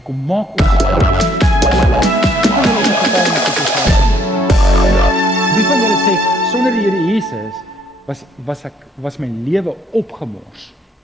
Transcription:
0.59 F#1 F#3 C#4 E4 A4 E5, kick, snare, riser
0.80 F#1, closed hi-hat
1.00 F#2 E5, kick
1.21 snare, closed hi-hat
1.41 G#3 B3 D#4 G#5, kick, snare
1.62 B1, closed hi-hat
1.73 snare
1.83 kick
2.03 E5, snare, closed hi-hat
2.24 D3 C#4, kick, snare
2.44 B1, snare, closed hi-hat
2.65 G#5, kick, snare
2.85 snare, closed hi-hat
3.06 E1 E3 E4 G#4 B4, kick, snare
3.16 snare
3.26 snare, closed hi-hat
3.37 snare
3.47 kick, snare
3.57 snare
3.68 E1, snare, closed hi-hat
3.78 snare
3.88 F#1 F#3 C#4 E4 A4 A5, kick, snare
4.50 F#1 A5, kick, crash

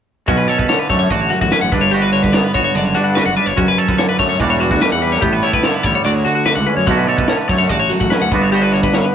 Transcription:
0.28 B1 B2 C#4 F#4, kick, closed hi-hat
0.37 B4
0.48 A4 C#5, closed hi-hat
0.59 B4, kick
0.69 D3 C#5, snare, closed hi-hat
0.79 B4
0.89 F#2 A3 C#5, kick, closed hi-hat
0.99 C#5
1.10 A1 F#4 D5, kick, closed hi-hat
1.21 C#5
1.30 F#2 F#4, closed hi-hat
1.41 A1 F#4, kick
1.51 C#4 B4, snare, closed hi-hat
1.61 A1 F#5
1.72 G1 G2 D4 B4, kick, snare, closed hi-hat
1.81 C#5
1.91 F#4 G4, closed hi-hat
2.02 B4
2.13 D3 C#5, closed hi-hat
2.23 B4, kick
2.33 B3 C#5, snare, closed hi-hat
2.44 B4
2.54 G1 F#4 C#5, kick, closed hi-hat
2.64 C#5
2.75 F#1 D3 D5, closed hi-hat
2.85 C#5
2.95 G2 D4 F#4, closed hi-hat
3.04 F#4
3.15 F#4 B4, snare, closed hi-hat
3.26 F#1 F#5
3.36 G2 D4 B4, closed hi-hat
3.46 G1 C#5
3.56 F#1 F#2 C#4 F#4, kick, closed hi-hat
3.68 B4
3.78 A4 C#5, closed hi-hat
3.88 B4, kick
3.98 D3 C#5, snare, closed hi-hat
4.09 B4
4.19 F#2 A3 C#5, kick, closed hi-hat
4.29 C#5
4.39 E1 E2 E3 G3 D4 F#4 D5, kick, closed hi-hat
4.50 C#5
4.60 F#4, closed hi-hat
4.71 D2 F#4, kick
4.81 E3 B4, snare, closed hi-hat
4.92 E2 F#5
5.02 G3 B4, closed hi-hat
5.12 C#5, snare
5.21 A1 A2 B3 G4, kick, closed hi-hat
5.33 B4
5.43 E4 C#5, closed hi-hat
5.53 B4, kick
5.63 D3 C#5, snare, closed hi-hat
5.74 B4
5.83 A1 G3 C#5, kick, closed hi-hat
5.95 C#5
6.05 D2 F#4 D5, closed hi-hat
6.14 C#5
6.25 D3 F#4, closed hi-hat
6.35 F#4
6.46 D3 B4, snare, closed hi-hat
6.55 C#2 F#5
6.67 C#4 B4, closed hi-hat
6.77 F#2 C#5
6.87 B1 B2 D3 A3 C#4 F#4, kick, closed hi-hat
6.97 B4
7.07 A4 C#5, closed hi-hat
7.17 B4, kick
7.28 D3 C#5, snare, closed hi-hat
7.38 B4
7.48 F#2 A3 C#5, kick, closed hi-hat
7.58 C#5, snare
7.69 A1 F#4 D5, kick, closed hi-hat
7.80 C#5
7.90 F#2 F#4, closed hi-hat
8.00 A1 F#4, kick
8.10 C#4 B4, snare, closed hi-hat
8.22 D2 F#5
8.31 G1 G2 D3 B3 D4 F#4 B4, kick, closed hi-hat
8.42 C#5
8.52 F#4 G4, closed hi-hat
8.62 B4
8.72 D3 C#5, closed hi-hat
8.83 B4, kick
8.93 B3 C#5, snare, closed hi-hat
9.04 B4

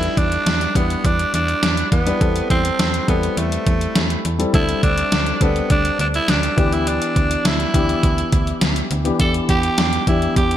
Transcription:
Already playing: G3 D4 E4 B4
0.03 closed hi-hat
0.17 E2 D4, kick, closed hi-hat
0.32 closed hi-hat
0.46 E2, snare, closed hi-hat
0.61 closed hi-hat
0.75 E2 G3 B3 D4 E4 B4, kick, closed hi-hat
0.90 closed hi-hat
1.04 E2 D4, kick, closed hi-hat
1.19 closed hi-hat
1.34 E2 D4, closed hi-hat
1.48 closed hi-hat
1.63 E2, snare, closed hi-hat
1.77 closed hi-hat
1.92 E2 B3, kick, closed hi-hat
2.06 G3 D4 E4 B4, closed hi-hat
2.20 E2 G3 C4 E4 A4, kick, closed hi-hat
2.36 closed hi-hat
2.50 E2 C4, kick, closed hi-hat
2.65 closed hi-hat
2.79 E2, snare, closed hi-hat
2.94 closed hi-hat
3.08 E2 G3 B3 C4 E4 A4, kick, closed hi-hat
3.23 closed hi-hat
3.37 E2 A3, closed hi-hat
3.52 closed hi-hat
3.67 E2, kick, closed hi-hat
3.81 closed hi-hat
3.96 E2, snare, closed hi-hat
4.10 closed hi-hat
4.25 E2, closed hi-hat
4.39 G3 C4 E4 A4, closed hi-hat
4.53 D2 G3 C4 D4 E4 A4, kick, closed hi-hat
4.69 closed hi-hat
4.83 D2 D4, kick, closed hi-hat
4.98 closed hi-hat
5.12 D2, snare, closed hi-hat
5.26 closed hi-hat
5.40 D2 G3 B3 C4 D4 A4, kick, closed hi-hat
5.56 closed hi-hat
5.70 D2 D4, kick, closed hi-hat
5.85 closed hi-hat
5.99 D2 D4, closed hi-hat
6.14 E4, closed hi-hat
6.28 D2 D4, snare, closed hi-hat
6.43 closed hi-hat
6.57 D2 E3 B3 D4 G4, kick, closed hi-hat
6.72 E4, closed hi-hat
6.87 D4, closed hi-hat
7.02 closed hi-hat
7.16 D2, kick, closed hi-hat
7.31 closed hi-hat
7.45 D2 E4, snare, closed hi-hat
7.60 closed hi-hat
7.74 D2 E3 B3 D4 G4, kick, closed hi-hat
7.89 closed hi-hat
8.03 D2, kick, closed hi-hat
8.18 closed hi-hat
8.32 D2, kick, closed hi-hat
8.47 closed hi-hat
8.61 D2, snare, closed hi-hat
8.76 closed hi-hat
8.91 D2, closed hi-hat
9.04 E3 B3 D4 G4, closed hi-hat
9.19 E2 E3 B3 D4 G4 A4, kick, closed hi-hat
9.34 closed hi-hat
9.49 E2 G4, kick, closed hi-hat
9.63 closed hi-hat
9.78 E2, snare, closed hi-hat
9.93 closed hi-hat
10.07 E2 E3 B3 D4 E4 G4, kick, closed hi-hat
10.22 closed hi-hat
10.36 E2 G4, kick, closed hi-hat
10.51 closed hi-hat

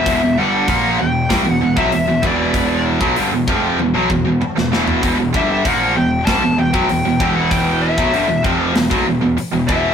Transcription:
Already playing: E5
0.06 E1 E2 B2, kick, open hi-hat
0.22 E1 E2 B2
0.38 G1 G2 D3 G3 F#5
0.68 A#1 A#2 F3 A#3, kick, open hi-hat
0.99 E1 E2 B2 G5
1.30 C2 C3 G3, kick, snare, open hi-hat
1.46 E1 E2 B2
1.50 F#5
1.61 E1 E2 B2
1.76 B1 B2 F#3 E5, kick
1.92 E1 E2 B2 E5, open hi-hat
2.07 E1 E2 B2
2.23 E1 E2 B2 E3 D5, kick
2.54 kick, open hi-hat
3.01 B1 B2 F#3, kick
3.16 G1 G2 D3, open hi-hat
3.32 E1 E2 B2
3.47 F1 F2 C3 F3, kick
3.79 E1 E2 B2, high tom
3.94 B1 B2 F#3
4.10 E1 E2 B2, kick
4.25 E1 E2 B2
4.41 muted distorted electric guitar stroke, muted picked electric bass stroke, mid tom
4.57 E1 E2 B2, snare
4.72 E1 E2 B2 E3, snare
4.88 floor tom
5.03 E1 E2 B2, kick, open hi-hat
5.18 E1 E2 B2
5.34 G1 G2 D3 G3 E5, kick
5.52 E5
5.65 A#1 A#2 F3 A#3 F#5, kick, open hi-hat
5.96 E1 E2 B2 G5
6.26 C2 C3 G3 A5, kick, snare, open hi-hat
6.43 E1 E2 B2
6.58 E1 E2 B2 G5
6.73 B1 B2 F#3, kick
6.89 E1 E2 B2, open hi-hat
7.05 E1 E2 B2
7.20 E1 E2 B2 E3, kick
7.35 F#5
7.51 G5, kick, open hi-hat
7.82 E5
7.98 B1 B2 F#3, kick
8.13 G1 G2 D3, open hi-hat
8.28 E1 E2 B2
8.44 F1 F2 C3 F3, kick
8.75 E1 E2 B2, snare, open hi-hat
8.90 B1 B2 F#3, kick
9.06 E1 E2 B2
9.21 E1 E2 B2
9.37 muted distorted electric guitar stroke, muted picked electric bass stroke, open hi-hat
9.53 E1 E2 B2
9.68 E1 E2 B2 E3 E5, kick

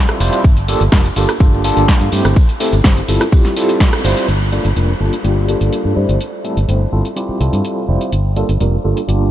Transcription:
Already playing: G3 C4 E4 F4 A4
0.09 cross-stick, closed hi-hat, tambourine
0.20 F1 G3 C4 E4 F4 C5, open hi-hat, tambourine, shaker
0.33 closed hi-hat, tambourine, shaker
0.44 G1, kick, tambourine, shaker
0.57 closed hi-hat, tambourine
0.68 A#3 D4 F4 G4 A4, open hi-hat, tambourine, shaker
0.81 G1, closed hi-hat, tambourine, shaker
0.92 A#3 D4 F4 G4 A#4, kick, snare, shaker
1.05 closed hi-hat, tambourine, shaker
1.16 G1 A#3 D4 F4 G4 A4, open hi-hat, tambourine, shaker
1.29 cross-stick, closed hi-hat, shaker
1.40 G1 A#3 D4 F4 G4 A4, kick, tambourine, shaker
1.53 tambourine, shaker
1.64 A#3 D4 F4 G4 A4, open hi-hat, tambourine, shaker
1.77 G1, closed hi-hat, tambourine, shaker
1.88 kick, snare, tambourine, shaker
2.01 G2, closed hi-hat, tambourine
2.12 G2 A3 C4 E4 G4 C5, open hi-hat, tambourine, shaker
2.25 G1, cross-stick, closed hi-hat, tambourine, shaker
2.36 kick, tambourine, shaker
2.49 closed hi-hat, tambourine, shaker
2.60 A3 C4 E4 G4 A4, open hi-hat, tambourine, shaker
2.72 G1, closed hi-hat, tambourine, shaker
2.84 A3 C4 E4 G4 C5, kick, snare, tambourine, shaker
2.97 closed hi-hat, tambourine, shaker
3.08 G1 G3 C4 E4 F4 A4, open hi-hat, tambourine, shaker
3.21 cross-stick, closed hi-hat, tambourine, shaker
3.32 G3 C4 E4 F4 G4, kick, tambourine, shaker
3.45 snare, closed hi-hat, tambourine, shaker
3.56 G3 C4 E4 F4 A4, open hi-hat, tambourine, shaker
3.69 closed hi-hat, tambourine, shaker
3.80 kick, snare, tambourine, shaker
3.93 cross-stick, closed hi-hat, tambourine, shaker
4.04 G1 G3 C4 E4 F4 C5, open hi-hat, tambourine, shaker
4.17 closed hi-hat, shaker
4.28 G1, closed hi-hat
4.52 G3 A#3 D4 F4 A4, closed hi-hat
4.65 G1, closed hi-hat
4.76 F1 G3 A#3 D4 F4 A#4, closed hi-hat
5.00 G1 G3 A#3 D4 F4 A4
5.13 closed hi-hat
5.24 G1 G3 A#3 D4 F4 G4, closed hi-hat
5.48 G3 A#3 D4 F4 A4, closed hi-hat
5.61 G1, closed hi-hat
5.73 closed hi-hat
5.85 G2
5.96 G2 G3 A3 C4 E4 C5
6.09 G1, closed hi-hat
6.21 closed hi-hat
6.44 G3 A3 C4 E4 A4, closed hi-hat
6.57 G1, closed hi-hat
6.68 G1 G3 A3 C4 E4 C5, closed hi-hat
6.92 G1 G3 C4 E4 F4 A4
7.05 closed hi-hat
7.16 G3 C4 E4 F4 G4, closed hi-hat
7.29 muted fingered electric bass stroke
7.40 C2 G3 C4 E4 F4 A4, closed hi-hat
7.53 G2, closed hi-hat
7.65 closed hi-hat
7.88 F1 G3 C4 E4 F4 C5
8.01 closed hi-hat
8.12 G1, closed hi-hat
8.36 G3 A#3 D4 F4 A4, closed hi-hat
8.49 G1, closed hi-hat
8.60 F1 G3 A#3 D4 F4 A#4, closed hi-hat
8.84 G1 G3 A#3 D4 F4 A4
8.97 closed hi-hat
9.08 G1 G3 A#3 D4 F4 G4, closed hi-hat

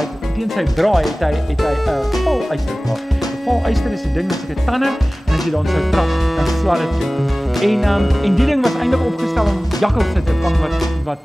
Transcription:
Already playing: C#4
0.12 G#1
0.22 G#1 A#3 E4 G#4 C#5, closed hi-hat
0.40 closed hi-hat
0.49 A#3 E4 G#4 C#5, closed hi-hat
0.67 F#1, kick, snare, closed hi-hat
0.78 snare, clap, closed hi-hat
0.94 F#1, kick, snare, closed hi-hat
1.04 snare, clap
1.20 C#2, closed hi-hat
1.32 C#2 A#3 E4 G#4 D#5, snare, open hi-hat
1.48 C2, closed hi-hat
1.58 B1 A3 D#4 G#4 A4 C#5, kick, closed hi-hat
1.75 closed hi-hat
1.85 G#4, kick, closed hi-hat
2.02 A1, snare, closed hi-hat
2.13 B1 F#4, snare, clap
2.30 closed hi-hat
2.40 A3 D#4 G#4 D#5, snare, closed hi-hat
2.49 D#4
2.57 B1 C#4, snare, closed hi-hat
2.67 B2 A3 D#4 G#4 C#5, closed hi-hat
2.84 B2, snare, closed hi-hat
2.95 clap, closed hi-hat
3.11 C#2, kick, closed hi-hat
3.22 snare, clap
3.38 closed hi-hat
3.49 D#2, open hi-hat
3.65 C2 A3 D#4 G#4 C#5, closed hi-hat
3.75 B1 A3 D#4 G#4 C#5, kick, closed hi-hat
3.93 closed hi-hat
4.03 B1, closed hi-hat
4.20 closed hi-hat
4.30 snare, clap
4.47 C#2, closed hi-hat
4.56 C#2 A3 D#4 G#4 C#5, kick, open hi-hat
4.74 closed hi-hat
4.84 A3 D#4 G#4 C#5, closed hi-hat
5.00 B1, kick, snare, closed hi-hat
5.11 snare, clap, closed hi-hat
5.27 B1 A3 G#4 C#5, kick, snare, closed hi-hat
5.39 snare, clap
5.56 F#2
5.64 D#2 F#3 A3 D#4 G#4 D#5, snare, open hi-hat
5.82 D2, closed hi-hat
5.92 C#2 E3 B3 E4 G#4 C#5, kick, crash
6.08 C#4 C#5
6.20 kick, closed hi-hat
6.36 B1 E4 E5, snare
6.46 C#2, snare, clap, closed hi-hat
6.73 E3 B3 E4 G#4 B4 D#5, snare, closed hi-hat
6.91 C#2, snare
7.01 C#3 B3 E4 G#4 C#5, closed hi-hat
7.18 C#3
7.29 C#4 C#5, kick, clap, open hi-hat
7.45 C#2 B2
7.55 snare, clap, closed hi-hat
7.82 E2 C#3, kick, closed hi-hat
7.98 D2 B3 E4 G#4 C#5
8.10 C#2 C#3 B3 E4 G#4 C#5, kick, closed hi-hat
8.37 C#2 C#3, kick, closed hi-hat
8.64 E3, snare, clap, closed hi-hat
8.82 E2
8.91 E2 B3 E4 G#4 C#5, closed hi-hat
9.18 E3, closed hi-hat
9.36 C#2, snare
9.46 kick, snare, clap, open hi-hat
9.62 C#2, snare
9.72 snare, clap, closed hi-hat
9.89 G#2, kick
9.99 D#2 F#3 B3 E4 G#4 D#5, kick, snare, closed hi-hat
10.16 D2, kick
10.26 C#2 E3 B3 E4 G#4 C#5, kick, closed hi-hat
10.43 C#4 C#5
10.54 kick, closed hi-hat
10.69 B1 E4 E5, snare
10.81 C#2, snare, clap, closed hi-hat

